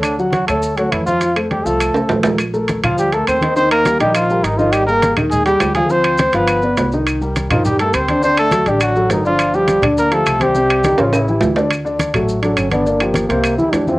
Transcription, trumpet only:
0.02 D4
0.32 F#4
0.47 A4
0.77 F#4
0.92 E4
1.06 F4
1.51 G4
1.66 A4
2.84 F4
2.99 G4
3.13 A4
3.28 C5
3.56 C5
3.71 A#4
4.00 G4
4.15 F4
4.44 D#4
4.58 F4
4.72 G4
4.87 A#4
5.31 G#4
5.46 G4
5.75 G#4
5.91 C5
6.35 B4
7.50 F4
7.65 G4
7.80 A4
7.94 C5
8.24 C5
8.39 A4
8.68 G4
8.82 F#4
9.13 D#4
9.26 F4
9.55 G4
9.99 A#4
10.14 A4
10.43 G4
11.00 F4
11.14 E4

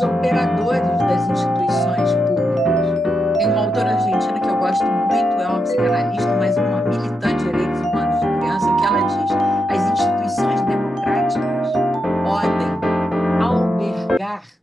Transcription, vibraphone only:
Already playing: F5
0.61 F5
1.00 G5
1.59 G5
1.73 E5
1.79 F5
1.98 D5
2.37 C5
2.57 E5
2.77 D5
2.96 D5
3.35 E5
3.75 F#5
4.14 G5
4.73 G5
5.11 F5
5.50 D5
5.70 B4
5.89 F5
6.27 D5
6.47 D5
7.84 F5
8.22 G5
8.41 A#5
8.61 A#5
8.82 B5
9.01 G5
9.40 G5
9.99 F5
10.38 G5
10.97 G5
11.16 F5
11.42 D#5
11.74 F5
11.94 A5

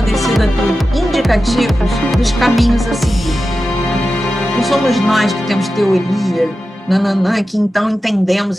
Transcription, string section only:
Already playing: C3 E3 G3 E4 G4
1.25 C#3 F3 G#3 A#3 F4
3.03 C3 F3 G3 G#3 F4

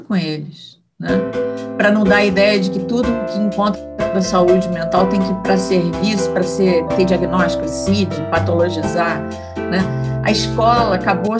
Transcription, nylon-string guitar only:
1.08 A3 C4 G4 B4
1.33 C4 G4 B4
2.04 E3 C4 G4 B4
3.03 D4 F4 C5 E5
3.99 A3 F4 C5 E5
4.23 F4 C5 E5
4.47 F4 C5 E5
4.96 A3 C4 G4 B4
5.45 C4 G4 B4
5.93 E3
6.17 C4 G4 B4
6.90 C4 E4 A#4 D5
7.38 E4 A#4 D5
7.86 G3
8.10 E4 A#4 D5
8.83 F3 A3 E4 G4
9.56 A3 E4 G4
9.80 C3
10.28 A3 E4 G4
10.77 B2 A3 D4 F4

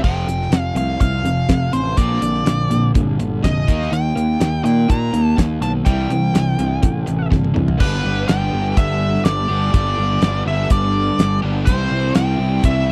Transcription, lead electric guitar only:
0.04 G5
0.60 F5
0.77 F5
1.01 F5
1.73 C5
1.98 D5
3.44 D#5
3.93 G5
4.65 G5
4.90 A#5
5.62 A5
5.85 G5
7.80 B4
8.28 G5
8.77 E5
9.25 D5
9.75 D5
10.48 E5
10.72 D5
11.66 C5
12.15 G5
12.65 E5

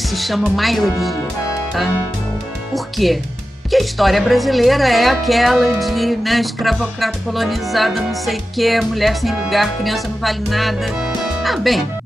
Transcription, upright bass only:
0.04 F#2
0.46 E2
0.88 D#2
1.30 C#2
1.72 F#1
2.13 G#1
2.41 muted upright bass stroke
2.55 A1
2.97 B1
3.38 C#2
3.65 muted upright bass stroke
3.80 A1
4.22 G#1
4.63 B1
4.90 muted upright bass stroke
5.04 C#2
5.46 D#2
5.88 E2
6.15 muted upright bass stroke
6.29 A2
6.72 G#2
6.98 muted upright bass stroke
7.13 F#2
7.55 D#2
7.96 E2
8.39 F#2
8.80 C#2
9.22 E2
9.63 A1
10.05 C#2
10.46 G#1
10.87 B1
11.15 muted upright bass stroke
11.29 D#2
11.71 G#2

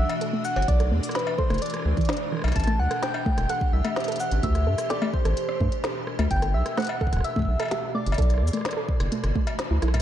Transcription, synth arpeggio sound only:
0.21 A4
0.33 A3
0.80 A4
0.92 A3
1.38 A4
1.50 A3
1.97 E3
2.09 D4
2.32 E3
2.67 A3
2.91 A4
3.26 A3
3.50 A4
3.85 A3
4.08 A4
4.43 A3
4.67 A4
5.02 A3
5.25 A4
5.60 A3
5.84 A4
6.19 A3
6.42 A4
6.77 A3
7.01 A4
7.36 A3
7.60 A4
7.95 A3
8.18 A4
8.53 A3
8.77 A4
9.12 A3
9.36 A3
9.71 E4
9.82 E4
9.94 A2

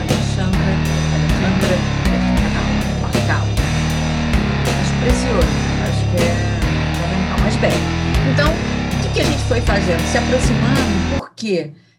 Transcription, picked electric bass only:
0.10 C#1
0.53 D#1
1.30 C#1
2.06 B1
2.37 C#1
2.82 C#1
3.13 C#1
3.58 D#1
4.33 C#1
5.09 B1
5.41 C#1
5.86 C#1
6.18 C#1
6.62 D#1
7.38 C#1
7.70 E1
8.15 G#1
8.46 C#1
8.91 C#1
9.23 C#1
9.67 D#1
10.43 C#1
10.76 E1

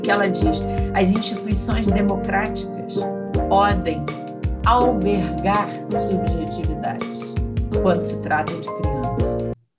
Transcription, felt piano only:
Already playing: A#3 F4 G#4 C5 F5
0.03 A#3 F4 G#4
0.07 C5 F5
0.40 G3 G4 A4
0.45 D5 F5
0.49 A#4
1.86 G3 G4 A4
1.90 D5 F5
1.95 A#4
2.95 G3 G4 A#4
2.99 D5 G5
3.33 D#3 A#3 G4 C5
3.37 D5 F5
4.79 D#3 A#3 G4 C5
4.83 D5 F5
5.89 G#3 G#4 A#4 C5
5.95 F5
7.71 G#3 G#4 A#4
7.76 C5 D#5
8.67 D#5 C6
8.84 C5 G#5
9.03 G#4 F5
9.17 A#3 F4 G#4 C5
9.23 D5

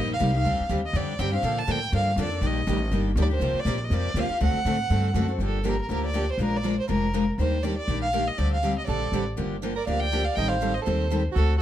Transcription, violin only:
0.13 F5
0.37 F5
0.86 D#5
0.96 D5
1.19 G5
1.33 F5
1.59 A5
1.71 G5
1.96 F5
2.21 D5
2.46 D#5
3.22 D5
3.34 C5
3.60 D5
3.78 D5
3.84 D#5
3.94 D5
4.19 F5
4.43 F#5
5.45 A4
5.69 A#4
5.82 A#4
5.91 A#4
6.06 D5
6.32 C5
6.44 A#4
6.57 D5
6.80 C5
6.90 A#4
7.40 C5
7.63 D5
7.78 D5
8.02 F5
8.28 D#5
8.38 D5
8.54 F5
8.78 D#5
8.87 D5
9.77 D5
9.87 F5
10.00 G5
10.25 F5
10.36 G5
10.48 F5
10.75 D#5
10.84 C5
11.36 A4

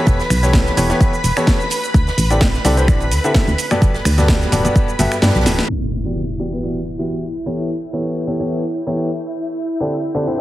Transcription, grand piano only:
Already playing: E3 B3 E4 G4 A4 C#5
0.43 E3 B3 E4 G4 A4 C#5
0.77 E3 B3 E4 G4 A4 C#5
0.90 E3 B3 E4 G4 A4 C#5
1.37 E3 B3 E4 G4 A4 C#5
2.30 D3 C4 E4 G4 A4 D5
2.65 D3 C4 E4 G4 A4 D5
2.77 D3 C4 E4 G4 A4 C5
2.88 C4 E4 A4
3.24 D3 C4 E4 G4 A4 E5
3.71 G2 B3 F#4 G4 A4 D5
4.18 G2 B3 F#4 G4 A4 D5
4.52 G2 B3 F#4 G4 A4 D5
4.65 G2 B3 F#4 G4 A4 D5
4.99 G2 B3 F#4 G4 A4 E5
5.22 G2 B3 F#4 G4 A4 D5
5.46 E3 B3 F#4 G4 A4 B4
6.05 E3 B3 E4 F#4 G4 D5
6.40 E3 B3 E4 F#4 G4 D5
6.52 E3 B3 E4 F#4 G4 B4
6.63 E3 B3 E4 F#4 G4 D5
6.99 E3 B3 E4 F#4 G4 E5
7.46 E3 B3 E4 G4 A4 C#5
7.93 E3 B3 E4 G4 A4 C#5
8.27 E3 B3 E4 G4 A4 C#5
8.40 E3 B3 E4 G4 A4 C#5
8.87 E3 B3 E4 G4 A4 C#5
9.80 D3 C4 E4 G4 A4 D5
10.15 D3 C4 E4 G4 A4 D5
10.27 D3 C4 E4 G4 A4 C5

